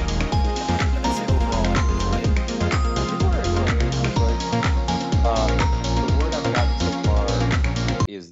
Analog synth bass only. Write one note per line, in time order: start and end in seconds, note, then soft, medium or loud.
0.00 0.25 D#1 loud
0.32 0.40 F1 loud
0.68 0.76 F2 medium
1.04 1.12 C2 medium
1.28 1.43 F1 loud
1.52 1.81 F1 medium
1.88 2.17 F1 loud
2.24 2.32 F1 loud
2.60 2.68 F2 medium
2.96 3.04 C2 medium
3.20 3.35 F1 loud
3.44 3.73 F1 loud
3.80 4.09 C2 medium
4.16 4.24 A#1 loud
4.52 4.60 A#2 medium
4.88 4.96 F2 medium
5.12 5.27 A#1 loud
5.36 5.65 A#1 medium
5.72 6.01 A#1 loud
6.08 6.16 A#1 loud
6.45 6.52 A#2 medium
6.80 6.88 F2 medium
7.04 7.19 A#1 loud
7.28 7.57 A#1 loud
7.64 7.93 A#1 loud
8.00 8.05 G#1 loud